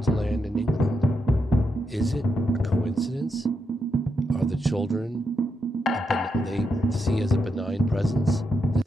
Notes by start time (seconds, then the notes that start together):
0.07 taiko, taiko low-mid, taiko mid, taiko high
0.19 taiko high
0.31 taiko high
0.43 taiko high
0.55 taiko high
0.68 taiko low-mid, taiko mid, taiko high
0.79 taiko low-mid, taiko mid, taiko high
0.92 taiko high
1.03 taiko low-mid, taiko mid, taiko high
1.15 taiko high
1.27 taiko, taiko low-mid, taiko mid, taiko high
1.39 taiko high
1.52 taiko, taiko low-mid, taiko mid, taiko high
1.76 taiko high
1.89 taiko high
2.00 taiko low-mid, taiko high
2.13 taiko low-mid
2.24 taiko low-mid, taiko high
2.36 taiko low-mid, taiko high
2.48 taiko low-mid, taiko high
2.60 taiko low-mid
2.72 taiko low-mid, taiko high
2.85 taiko high
2.97 taiko high
3.21 taiko high
3.33 taiko high
3.45 taiko high
3.69 taiko high
3.81 taiko high
3.94 taiko mid, taiko high
4.06 taiko mid
4.18 taiko mid, taiko high
4.30 taiko mid, taiko high
4.42 taiko mid, taiko high
4.54 taiko mid
4.66 taiko mid, taiko high
4.78 taiko high
4.90 taiko high
5.15 taiko high
5.26 taiko high
5.38 taiko high
5.63 taiko high
5.74 taiko high
5.86 taiko rim, taiko high
6.10 taiko rim, taiko high
6.35 taiko low-mid, taiko high
6.58 taiko low-mid, taiko high
6.71 taiko low-mid, taiko high
6.83 taiko low-mid, taiko high
6.95 taiko low-mid
7.07 taiko low-mid, taiko high
7.20 taiko high
7.31 taiko low-mid, taiko high
7.55 taiko high
7.68 taiko high
7.79 taiko low-mid, taiko mid, taiko high
7.92 taiko low-mid, taiko mid
8.04 taiko low-mid, taiko mid, taiko high
8.16 taiko low-mid, taiko mid, taiko high
8.27 taiko low-mid, taiko mid, taiko high
8.51 taiko low-mid, taiko mid, taiko high
8.63 taiko low-mid, taiko mid, taiko high
8.75 taiko low-mid, taiko mid, taiko high